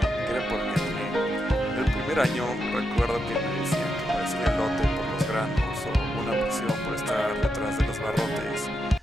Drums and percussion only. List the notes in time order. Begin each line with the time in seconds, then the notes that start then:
0.02 kick
0.76 snare, tambourine
1.50 kick
1.87 kick
2.24 snare, tambourine
2.98 kick
3.72 snare, tambourine
4.46 kick, ride
4.83 kick
5.20 snare, tambourine
5.57 kick
5.95 kick
6.69 snare, tambourine
7.43 kick
7.80 kick
8.17 snare, tambourine
8.91 kick